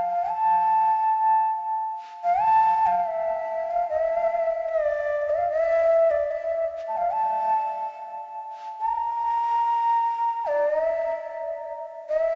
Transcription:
bansuri
Already playing: F5
0.30 A5
2.24 A5
2.86 F5
2.99 F5
3.06 E5
3.71 F5
3.89 E5
4.69 D5
5.30 F5
5.50 E5
6.11 D5
6.31 E5
6.88 A5
6.93 A5
6.97 F5
7.12 A5
8.80 A#5
10.47 D5
10.69 D#5
10.84 E5
12.09 E5

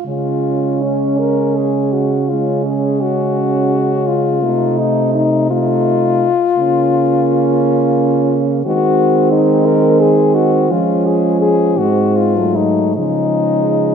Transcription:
french horn
0.05 C#3 G#3 C#4 F4
0.82 C#4
1.19 A#4
1.57 G#4
1.93 F#4
2.29 G#3 C#4 F4
2.65 G#4
3.01 F#4
4.07 F4
4.42 C3 A3 D#4
4.79 D#4
5.15 D#4
5.51 A3 D#4 F4
6.57 C#3 A#3 C#4
8.65 D#3 G#3 C4 F#4
9.32 D#4
9.66 A#4
10.00 G#4
10.35 F#4
10.70 F3 G#3 C#4 F4
11.06 G#4
11.42 G#4
11.78 G#2 G#3 C4 F#4
12.17 F4
12.36 F#3 A3
12.56 D#4
12.96 C#3 F3 G#3 D#4

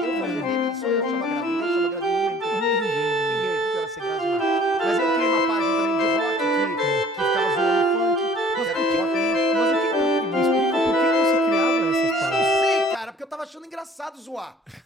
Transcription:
pipe organ
0.03 E4
0.23 D4
0.43 C4
0.83 A#3
1.03 C4
1.23 D4
1.43 E4
1.62 F4
2.02 G4
2.41 A4
2.61 A#4
2.81 A4
4.01 G4
4.19 F4
4.40 E4 G4
4.60 G4
4.80 F4 A4
4.98 E4 B4
5.20 C5
5.60 D5
5.99 C5
6.19 A4
6.39 D4 B4
6.78 A4 C5
7.18 G4 B4
7.37 A4
7.56 F4 G4
7.97 F4
8.16 G4
8.36 A4
8.55 B4
8.75 E4 C5
9.15 D5
9.34 C5
9.54 B4
9.73 A4
9.93 D4 G4
10.33 C4 F4
10.52 G4
10.73 E4 A4
10.93 B4
11.12 C5
11.52 D5
11.92 E5
12.12 F5
12.31 G4 E5
12.91 F4

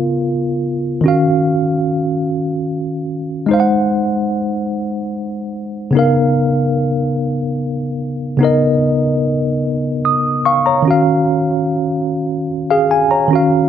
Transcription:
tine electric piano
Already playing: C#3 B3 F4 A#4 F5
1.01 D#3 C#4
1.06 F#4 F5
3.46 G#3 D#4
3.51 C5 F5
3.60 F#5
5.91 C#3 B3
5.95 D#4 A#4 F5
8.37 C#3 B3 D#4
8.43 A#4 D#5
10.05 D#6
10.46 F5 C#6
10.66 C#5 A#5
10.82 D#3 C#4
10.88 F#4 F5
12.71 G#4 F5
12.91 G#5
13.11 C#5 A#5
13.28 D#3 C#4
13.33 F#4 F5

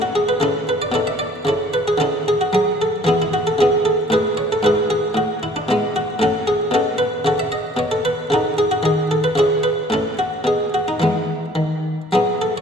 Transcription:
harpsichord
Already playing: A2
0.02 F#4
0.15 G#4
0.29 B4
0.40 C#3 C#4 E4 A4
0.69 B4
0.82 D5
0.92 B2 E4 A4 C#5
1.07 E5
1.19 D5
1.45 C#3 A4 C#5
1.49 E4
1.74 B4
1.88 G#4
1.98 D3 C#4 E4 A4
2.28 G#4
2.41 F#4
2.53 F#3 G#4
2.82 A4
3.04 E3 B3 G#4
3.08 E4
3.22 E4
3.34 F#4
3.47 A4
3.58 C#3 B3 E4 G#4
3.85 A4
4.10 A2 E4 G#4 B4
4.37 C#5
4.52 A4
4.63 G#2 E4 G#4 B4
4.90 G#4
5.14 A2 F#4
5.43 E4
5.56 D4
5.68 B2 G#3 B3 E4
5.96 F#4
6.19 A2 C#4 F#4 A4
6.47 G#4
6.71 B2 C#4 F#4 A4
6.98 B4
7.25 C#3 F#4 A4 C#5
7.39 E5
7.52 D#5
7.77 B2 C#5
7.91 A4
8.05 B4
8.30 C#3 D#4 F#4 A4
8.58 G#4
8.71 F#4
8.83 D#3 G#4
9.11 A4
9.24 B4
9.35 C#3 E4 G#4 C#5
9.63 B4
9.90 A2 C#4 E4 A4
10.19 F#4
10.44 B2 G#4
10.74 F#4
10.88 D#4
11.00 E3 G#3 B3 E4
11.55 D#3
12.12 F#3 B3 E4 G#4
12.42 A4
12.58 C#5

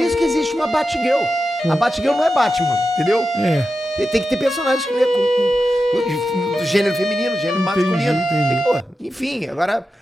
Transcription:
violin
0.04 A#4
0.60 F5
1.59 D#5
2.08 F#5
3.06 F5
3.54 D#5
4.46 C#5
4.93 B4
5.99 A#4
6.53 D#5
7.48 D5
7.94 F5

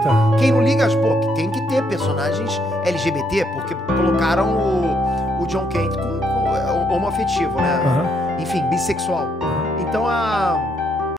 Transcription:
harp
Already playing: B2 G#4 F#5 G#5
0.09 A2 B5
0.32 C#5
0.39 C#4
0.55 A5
0.79 C#5
1.03 A5
1.28 B5
1.52 A5
1.68 C#4
1.76 A4
2.00 G2 B5
2.25 D5
2.32 D4
2.48 A5
2.71 D5
2.94 A5
3.19 B5
3.43 A5
3.58 D4
3.64 A4
3.88 C2 D6
4.14 E5
4.36 G5
4.59 E5
4.83 G5
5.06 A5
5.27 G5
5.52 G4
5.74 G2 D6
5.98 E5
6.22 G5
6.45 E5
6.67 G5
6.89 A5
7.13 G5
7.36 G4
7.58 F2 A5
7.81 F5
8.04 G5
8.29 F5
8.49 G5
8.72 A5
8.96 G5
9.18 G4
9.41 D#2 A#5
9.64 F5
9.87 G5
10.10 F5
10.32 G5
10.54 A5
10.78 G5
10.99 G4

